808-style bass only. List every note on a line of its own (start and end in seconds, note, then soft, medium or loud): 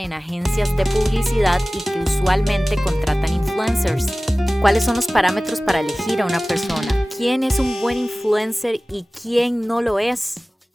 0.45 1.03 F1 loud
1.06 1.64 F1 loud
2.06 2.26 G1 loud
2.27 3.04 G1 loud
3.07 3.29 G1 loud
3.27 3.39 D2 medium
3.37 3.47 G1 loud
3.67 3.89 C2 loud
3.88 3.99 C3 medium
3.98 4.07 C2 loud
4.28 4.70 C2 loud
4.68 4.80 D2 loud
4.78 4.88 C2 loud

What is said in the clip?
en agencias de publicidad y que usualmente contratan influencers. ¿Cuáles son los parámetros para elegir a una persona? ¿Quién es un buen influencer y quién no lo es?